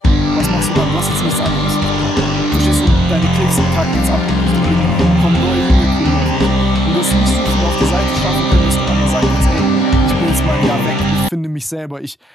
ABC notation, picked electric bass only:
X:1
M:4/4
L:1/8
Q:1/4=85
K:Cm
V:1 name="Picked electric bass" clef=bass
G,,, B,,, G,,,2 G,,, G,,, G,,, D,, | F,,, F,,, F,,, C,, C,, F,,, E,, F,,, | C,, E,, C,,2 C,, C,, C,, G,,, | C,, C,, C,, G,, G,,, C,, B,, ^F,,, |]